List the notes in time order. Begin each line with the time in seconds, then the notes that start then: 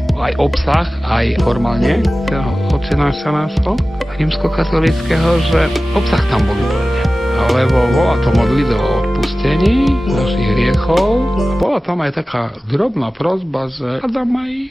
Already playing: C#3 B3 D#4 E4 D#5 E5
0.09 C#2, kick
0.53 cross-stick
0.74 C#2, kick
1.37 G1 G3 F4 A4 B4, kick
1.42 E5
1.80 D2 G3 F4 A4 B4
1.85 E5
2.02 G1 G3 F4 A4 A#4, kick
2.07 G5
2.12 B4
2.28 cross-stick
2.49 G2
2.70 G1, kick
2.92 kick
3.57 G1, kick
3.78 kick
4.00 D5, cross-stick
4.44 B5
4.85 C2 C3 A#3 F4 A#4 D5 F5 D6, kick, downlifter
4.89 D5
5.53 C2, kick
5.75 F4, snare
6.18 C2 G4, kick
6.39 kick
6.58 C3 A#3 F4 A#4
6.63 B4
6.70 C5
7.05 C2 G5, kick
7.48 G2, snare
7.69 C2, kick
7.89 C3 A#3 F4
7.94 C5
8.32 G1 G3 F4 A4 C6, kick
8.36 A4 C5
8.79 G4 A5
9.02 F4
9.23 snare
9.66 G1, kick
9.87 kick
10.07 G3 F4 A4
10.11 B4
10.18 C5
10.74 G1, kick
10.96 A5, snare
11.37 G3 F4 A4 D5
11.41 D5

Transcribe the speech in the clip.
aj obsah, aj formálne odčenáša nášho rímskokatolického, že obsah tam bol úplne. Lebo bola to modlitba o odpustení našich hriechov bola tam aj taká drobná prozba, že Adam aj